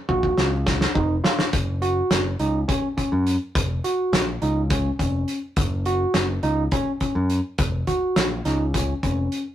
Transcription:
0.09 0.33 A#1 medium
0.09 0.48 F#4 medium
0.09 kick medium
0.23 kick medium
0.38 0.85 C#2 medium
0.38 snare medium
0.66 kick medium
0.66 snare medium
0.81 snare medium
0.95 1.19 F1 medium
0.95 1.15 D#4 medium
0.95 kick medium
1.24 1.43 F4 medium
1.24 snare medium
1.39 snare medium
1.53 2.00 F#1 medium
1.53 kick loud
1.53 closed hi-hat medium
1.82 2.21 F#4 medium
1.82 closed hi-hat medium
2.11 2.34 F#1 medium
2.11 snare medium
2.11 closed hi-hat medium
2.39 2.63 C#2 medium
2.39 2.59 D#4 medium
2.39 closed hi-hat soft
2.68 2.88 C#4 medium
2.68 kick medium
2.68 closed hi-hat medium
2.97 3.36 C#4 medium
2.97 kick medium
2.97 closed hi-hat medium
3.12 3.36 F#2 medium
3.27 closed hi-hat medium
3.55 3.79 F1 medium
3.55 kick loud
3.55 closed hi-hat medium
3.84 4.23 F#4 medium
3.84 closed hi-hat medium
4.13 4.36 A#1 medium
4.13 snare loud
4.13 closed hi-hat medium
4.42 4.89 C#2 medium
4.42 4.61 D#4 medium
4.42 closed hi-hat soft
4.70 4.90 C#4 medium
4.70 kick medium
4.70 closed hi-hat medium
4.99 5.23 F1 medium
4.99 5.38 C#4 medium
4.99 kick medium
4.99 closed hi-hat medium
5.28 closed hi-hat medium
5.56 6.04 F#1 medium
5.56 kick loud
5.56 closed hi-hat medium
5.85 6.25 F#4 medium
5.85 closed hi-hat soft
6.14 6.38 F#1 medium
6.14 snare medium
6.14 closed hi-hat medium
6.43 6.67 C#2 medium
6.43 6.63 D#4 medium
6.43 closed hi-hat soft
6.71 6.91 C#4 medium
6.71 kick medium
6.71 closed hi-hat medium
7.00 7.40 C#4 medium
7.00 kick medium
7.00 closed hi-hat soft
7.15 7.39 F#2 medium
7.30 closed hi-hat medium
7.58 7.82 F1 medium
7.58 kick loud
7.58 closed hi-hat medium
7.87 8.26 F#4 medium
7.87 kick medium
7.87 closed hi-hat soft
8.16 8.40 A#1 medium
8.16 snare medium
8.16 closed hi-hat medium
8.45 8.93 C#2 medium
8.45 8.65 D#4 medium
8.45 snare soft
8.45 closed hi-hat soft
8.74 8.93 C#4 medium
8.74 kick medium
8.74 closed hi-hat medium
9.03 9.27 F1 medium
9.03 9.42 C#4 medium
9.03 kick medium
9.03 closed hi-hat medium
9.32 closed hi-hat soft

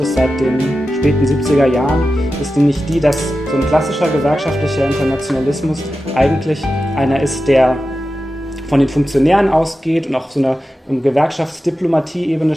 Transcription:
0.00 0.15 F#3 medium
0.00 0.15 A3 medium
0.00 0.15 C4 medium
0.00 0.13 D4 medium
0.00 0.15 D4 medium
0.00 0.12 G4 medium
0.00 0.12 B4 medium
0.00 ride soft
0.16 0.85 D2 loud
0.16 0.38 D3 medium
0.16 0.38 A3 medium
0.16 0.38 C4 medium
0.16 0.42 C4 medium
0.16 0.42 D4 medium
0.16 0.38 F#4 medium
0.16 0.42 A4 medium
0.16 0.39 A4 medium
0.16 ride medium
0.44 0.58 A3 medium
0.44 0.58 D4 medium
0.44 0.58 F#4 medium
0.59 0.71 D3 medium
0.59 0.71 A3 medium
0.59 0.85 A3 medium
0.59 0.71 C4 medium
0.59 0.85 D4 medium
0.59 0.87 F#4 medium
0.59 0.71 F#4 medium
0.59 0.71 A4 medium
0.59 snare medium
0.59 hi-hat pedal medium
0.59 ride medium
0.87 2.28 B3 medium
0.87 2.28 D4 medium
0.87 2.28 G4 medium
0.87 ride soft
1.02 1.37 G1 medium
1.02 1.24 G3 medium
1.02 1.24 B3 medium
1.02 1.25 E4 medium
1.02 1.25 G4 medium
1.02 ride medium
1.31 ride soft
1.45 1.82 D2 medium
1.45 1.57 G3 medium
1.45 1.57 B3 medium
1.45 1.58 E4 medium
1.45 1.58 G4 medium
1.45 1.87 D5 loud
1.45 snare medium
1.45 hi-hat pedal medium
1.45 ride medium
1.73 1.87 G3 medium
1.73 1.87 B3 medium
1.73 1.87 D4 medium
1.73 1.87 E4 medium
1.73 ride soft
1.88 2.25 C2 medium
1.88 2.11 G3 medium
1.88 2.11 B3 medium
1.88 2.11 E4 medium
1.88 2.11 G4 medium
1.88 2.03 B4 medium
1.88 ride medium
2.03 2.16 G4 medium
2.16 2.30 G3 medium
2.16 2.30 B3 medium
2.16 2.30 D4 medium
2.16 2.30 E4 medium
2.16 2.31 A4 medium
2.31 2.68 B1 medium
2.31 2.43 G3 medium
2.31 2.44 B3 medium
2.31 2.44 E4 medium
2.31 2.66 G4 medium
2.31 2.44 G4 medium
2.31 snare medium
2.31 hi-hat pedal medium
2.31 ride medium
2.60 ride soft
2.75 3.44 A1 medium
2.75 2.97 E3 medium
2.75 2.97 G3 medium
2.75 2.97 C#4 medium
2.75 2.97 E4 medium
2.75 2.97 A4 medium
2.75 ride medium
3.04 3.44 E4 medium
3.04 3.48 A4 medium
3.18 3.30 E3 medium
3.18 3.30 G3 medium
3.18 3.30 C#4 medium
3.18 3.30 E4 medium
3.18 3.30 A4 medium
3.18 snare medium
3.18 hi-hat pedal medium
3.18 ride medium
3.46 4.01 F#3 medium
3.46 4.01 A3 medium
3.46 4.02 C4 medium
3.46 4.02 D4 medium
3.46 4.29 A4 medium
3.46 4.29 C5 medium
3.46 ride soft
3.61 4.30 D2 medium
3.61 3.83 D3 medium
3.61 3.83 A3 medium
3.61 3.83 C4 medium
3.61 3.83 F#4 medium
3.61 3.83 A4 medium
3.61 ride medium
4.04 4.16 D3 medium
4.04 4.29 F#3 medium
4.04 4.29 A3 medium
4.04 4.16 A3 medium
4.04 4.30 C4 medium
4.04 4.16 C4 medium
4.04 4.30 D4 medium
4.04 4.16 F#4 medium
4.04 4.16 A4 medium
4.04 snare medium
4.04 hi-hat pedal medium
4.04 ride medium
4.32 5.73 G4 loud
4.32 5.73 D5 loud
4.47 5.16 G1 medium
4.47 4.72 G3 medium
4.47 4.70 G3 medium
4.47 4.73 B3 medium
4.47 4.70 B3 medium
4.47 4.73 D4 medium
4.47 4.73 E4 medium
4.47 4.70 E4 medium
4.47 4.70 G4 medium
4.47 ride medium
4.90 5.02 G3 medium
4.90 5.02 B3 medium
4.90 5.02 E4 medium
4.90 5.03 G4 medium
4.90 snare medium
4.90 hi-hat pedal medium
4.90 ride medium
5.19 ride soft
5.34 6.03 D2 medium
5.34 5.56 G3 medium
5.34 5.56 B3 medium
5.34 5.56 E4 medium
5.34 5.56 G4 medium
5.49 high tom soft
5.63 high tom medium
5.77 5.89 G3 medium
5.77 5.89 B3 medium
5.77 5.89 E4 medium
5.77 5.89 G4 medium
5.77 snare medium
5.77 hi-hat pedal medium
5.91 snare medium
6.04 6.18 G3 medium
6.04 6.18 B3 medium
6.04 6.19 D4 medium
6.04 6.19 E4 medium
6.04 snare medium
6.19 6.36 G1 medium
6.19 6.36 G2 medium
6.19 6.62 G3 medium
6.19 6.37 G3 medium
6.19 6.37 A3 medium
6.19 6.63 B3 medium
6.19 6.37 B3 medium
6.19 6.36 E4 medium
6.19 6.64 E4 medium
6.19 6.65 G4 medium
6.19 6.36 G5 medium
6.19 kick medium
6.19 snare medium
6.62 9.63 G1 medium
6.62 9.65 G2 medium
6.62 9.66 G3 medium
6.62 10.13 G3 medium
6.62 9.67 A3 medium
6.62 10.14 B3 medium
6.62 9.67 B3 medium
6.62 9.63 E4 medium
6.62 10.14 E4 medium
6.62 9.68 E4 medium
6.62 9.62 G4 soft
6.62 10.15 G4 medium
6.62 9.63 G5 medium
6.62 kick medium
6.62 crash medium
6.71 9.70 B4 soft
6.79 9.78 E5 soft
6.88 9.87 G5 soft
6.98 9.97 B5 soft
7.09 10.08 E6 soft
7.20 10.20 G6 soft

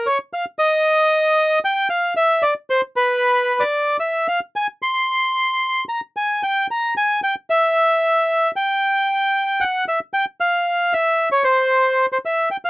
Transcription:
0.06 0.18 C#5 medium
0.33 0.45 F5 medium
0.59 1.59 D#5 medium
1.65 1.88 G5 medium
1.90 2.14 F5 medium
2.17 2.43 E5 medium
2.43 2.54 D5 medium
2.70 2.81 C5 medium
2.96 3.63 B4 medium
3.60 3.97 D5 medium
4.00 4.27 E5 medium
4.28 4.40 F5 medium
4.56 4.67 G#5 medium
4.82 5.84 C6 loud
5.89 6.00 A#5 medium
6.17 6.43 G#5 medium
6.43 6.67 G5 medium
6.71 6.94 A#5 medium
6.97 7.20 G#5 medium
7.23 7.35 G5 medium
7.50 8.51 E5 medium
8.56 9.64 G5 medium
9.61 9.85 F#5 medium
9.88 10.00 E5 medium
10.14 10.25 G5 loud
10.40 10.93 F5 medium
10.93 11.29 E5 medium
11.32 11.43 C#5 medium
11.44 12.06 C5 medium
12.12 12.18 C5 medium
12.25 12.49 E5 medium
12.51 12.57 G5 medium
12.65 12.69 F5 medium

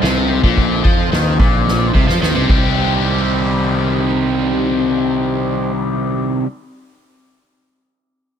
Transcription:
0.00 0.41 C2 medium
0.00 0.43 C3 loud
0.00 2.46 C4 medium
0.00 2.46 D#4 medium
0.00 2.46 A4 medium
0.00 2.46 C5 medium
0.00 snare loud
0.00 crash medium
0.30 crash medium
0.43 0.82 A#1 loud
0.43 0.83 A#2 loud
0.43 kick loud
0.57 kick loud
0.57 crash medium
0.84 1.10 F2 loud
0.84 1.11 F3 loud
0.84 kick loud
0.84 crash medium
1.12 1.38 D#2 medium
1.12 1.39 D#3 loud
1.12 snare loud
1.12 crash medium
1.39 1.91 A#1 medium
1.39 1.94 A#2 loud
1.39 kick loud
1.39 crash medium
1.68 snare medium
1.94 2.08 C2 loud
1.94 2.07 C3 loud
1.94 kick medium
2.08 2.21 F2 medium
2.08 2.21 F3 loud
2.08 snare medium
2.22 2.35 D#2 medium
2.22 2.35 D#3 loud
2.22 snare medium
2.35 2.49 C2 medium
2.35 2.47 C3 loud
2.48 6.43 C2 loud
2.48 6.46 C3 loud
2.48 6.46 D#3 loud
2.48 6.47 G3 medium
2.48 5.73 C4 medium
2.48 6.47 C4 loud
2.48 5.73 D#4 medium
2.48 5.73 G4 medium
2.48 5.72 C5 medium
2.48 kick loud
2.48 crash medium
2.52 6.48 G4 loud

